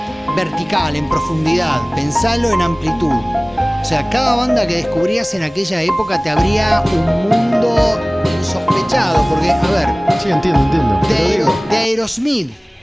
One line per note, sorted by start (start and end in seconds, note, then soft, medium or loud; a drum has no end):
0.00 0.76 G#2 medium
0.00 1.25 G#3 soft
0.00 0.55 C5 soft
0.00 0.26 G#5 medium
0.08 1.49 C4 soft
0.28 0.76 D#3 soft
0.28 0.52 C6 medium
0.53 1.52 C5 soft
0.53 0.79 G#5 medium
0.76 2.16 F1 soft
0.76 2.18 F2 medium
0.76 1.10 A#5 medium
1.03 2.43 G#4 soft
1.11 1.49 C6 medium
1.25 2.65 F3 soft
1.46 2.20 A#3 soft
1.46 1.72 G#5 medium
1.70 2.19 C3 soft
1.70 1.93 C6 medium
1.92 2.18 G#5 medium
1.96 2.93 C5 soft
2.15 3.11 F2 medium
2.15 2.54 A#5 medium
2.20 3.57 F1 soft
2.43 5.47 G#4 soft
2.53 2.90 C6 medium
2.66 3.59 F3 soft
2.87 3.60 A#3 soft
2.87 3.09 G#5 medium
3.11 3.35 F2 soft
3.11 3.36 G#5 medium
3.34 3.59 G2 soft
3.34 3.57 F5 medium
3.57 4.97 G#1 medium
3.57 4.96 G#2 medium
3.57 4.04 G#3 soft
3.57 4.29 C4 soft
3.57 3.82 C5 medium
3.57 3.91 G5 medium
3.84 4.75 C5 soft
3.92 4.29 G#5 medium
4.05 4.96 G#3 soft
4.26 4.97 C4 soft
4.26 4.50 F5 medium
4.49 4.87 D#5 medium
4.53 4.97 D#3 soft
4.77 4.97 C5 medium
4.84 4.95 C5 medium
4.97 5.87 C5 medium
5.89 6.15 C6 medium
6.13 6.35 G#5 medium
6.37 7.12 F1 medium
6.37 7.75 F1 medium
6.37 6.85 F2 medium
6.37 7.77 F2 medium
6.37 7.75 F2 medium
6.37 6.85 C3 medium
6.37 6.83 D#3 medium
6.37 8.43 F3 medium
6.37 6.85 F3 medium
6.37 6.84 G#3 medium
6.37 8.44 C4 medium
6.37 6.84 C4 medium
6.37 7.09 C4 medium
6.37 6.62 F4 medium
6.37 6.86 F4 medium
6.37 8.44 G#4 medium
6.37 8.44 D#5 medium
6.37 6.74 G#5 loud
6.37 kick medium
6.41 7.56 D#4 medium
6.41 7.79 G#4 medium
6.62 6.85 D#4 medium
6.71 7.08 F5 medium
6.84 7.08 D#3 soft
6.84 8.24 F3 medium
6.84 7.08 G#3 soft
6.84 7.07 C4 medium
6.84 7.07 F4 medium
6.84 7.08 C5 medium
6.84 snare medium
6.84 ride soft
7.07 7.30 D#3 soft
7.07 7.31 G#3 soft
7.07 7.32 C4 soft
7.07 7.76 C4 medium
7.07 7.32 F4 soft
7.07 7.31 A#4 medium
7.07 7.32 D#5 medium
7.31 7.78 C3 medium
7.31 7.55 D#3 medium
7.31 7.54 G#3 soft
7.31 7.54 C4 medium
7.31 7.53 F4 medium
7.31 7.55 G#4 medium
7.31 7.55 F5 medium
7.31 snare medium
7.31 ride medium
7.52 7.77 D#3 soft
7.52 7.78 G#3 soft
7.52 7.78 C4 soft
7.52 7.78 F4 soft
7.52 7.77 F4 medium
7.52 7.75 D#5 medium
7.52 ride medium
7.57 7.81 D#4 medium
7.77 8.51 F1 medium
7.77 9.13 F1 medium
7.77 8.24 F2 medium
7.77 9.13 F2 medium
7.77 8.70 F2 medium
7.77 8.24 C3 medium
7.77 8.23 D#3 medium
7.77 8.25 G#3 medium
7.77 8.24 C4 medium
7.77 8.01 F4 medium
7.77 8.26 F4 medium
7.77 9.19 G#4 medium
7.77 8.66 D#5 loud
7.77 kick medium
7.77 ride medium
8.01 8.24 D#4 medium
8.24 8.47 D#3 medium
8.24 9.17 F3 medium
8.24 8.47 G#3 medium
8.24 8.47 C4 medium
8.24 8.45 F4 medium
8.24 8.47 C5 medium
8.24 snare medium
8.24 ride medium
8.47 8.68 D#3 soft
8.47 9.15 F3 medium
8.47 8.69 G#3 soft
8.47 9.17 C4 soft
8.47 8.69 C4 soft
8.47 9.15 C4 medium
8.47 8.70 F4 medium
8.47 9.15 G#4 soft
8.47 8.70 A#4 medium
8.47 9.16 D#5 medium
8.68 8.94 A#2 medium
8.68 9.16 D#3 medium
8.68 9.17 G#3 medium
8.68 9.17 C4 medium
8.68 9.17 F4 medium
8.68 8.93 G#4 medium
8.68 8.93 C6 loud
8.68 snare medium
8.68 ride medium
8.92 9.16 C3 medium
8.92 9.15 F4 medium
8.92 9.13 G#5 medium
8.92 ride medium
9.15 10.52 C#2 medium
9.15 9.90 C#2 medium
9.15 9.63 C#3 medium
9.15 10.52 C#3 medium
9.15 9.63 C#3 medium
9.15 11.85 F3 medium
9.15 9.62 F3 medium
9.15 9.62 G#3 medium
9.15 11.85 C#4 medium
9.15 9.87 C#4 medium
9.15 9.63 D#4 medium
9.15 9.39 F4 medium
9.15 9.64 F4 medium
9.15 11.85 G#4 medium
9.15 11.85 D#5 medium
9.15 9.48 G#5 loud
9.15 kick medium
9.15 ride medium
9.19 10.32 D#4 medium
9.19 10.54 G#4 medium
9.41 9.63 D#4 medium
9.49 9.86 F5 medium
9.62 10.09 F3 medium
9.62 11.01 F3 medium
9.62 10.09 G#3 soft
9.62 10.10 D#4 medium
9.62 10.11 F4 medium
9.62 9.86 C5 medium
9.62 snare medium
9.62 ride medium
9.84 10.53 C#4 medium
9.84 10.10 A#4 medium
9.84 10.09 G#5 medium
10.07 10.53 G#2 medium
10.07 10.33 F3 medium
10.07 10.32 G#3 medium
10.07 10.31 D#4 medium
10.07 10.30 F4 medium
10.07 10.33 G#4 medium
10.07 10.32 F5 medium
10.07 snare medium
10.07 ride medium
10.31 10.54 G#3 soft
10.31 10.57 D#4 medium
10.31 10.54 D#4 soft
10.31 10.54 F4 soft
10.31 10.55 F4 medium
10.31 10.52 G#5 medium
10.31 ride medium
10.54 11.29 C#2 medium
10.54 11.85 C#2 medium
10.54 11.01 C#3 medium
10.54 11.85 C#3 medium
10.54 11.01 F3 medium
10.54 11.02 G#3 medium
10.54 11.02 D#4 medium
10.54 11.03 F4 medium
10.54 10.79 F4 medium
10.54 11.85 G#4 medium
10.54 11.43 G#5 loud
10.54 kick medium
10.54 ride medium
10.79 11.02 D#4 medium
11.01 11.85 F3 medium
11.01 11.25 F3 medium
11.01 11.25 G#3 medium
11.01 11.24 D#4 medium
11.01 11.23 F4 medium
11.01 11.25 C5 medium
11.01 snare medium
11.01 ride soft
11.24 11.47 G#3 soft
11.24 11.85 C#4 medium
11.24 11.48 D#4 soft
11.24 11.48 F4 soft
11.24 11.48 A#4 medium
11.47 11.85 G#2 medium
11.47 11.85 F3 medium
11.47 11.85 G#3 soft
11.47 11.85 D#4 medium
11.47 11.85 F4 medium
11.47 11.71 G#4 medium
11.47 11.72 A#5 medium
11.47 snare medium
11.47 ride medium
11.70 11.85 D#4 medium
11.70 11.85 F4 medium
11.70 11.85 G#5 medium
11.70 ride medium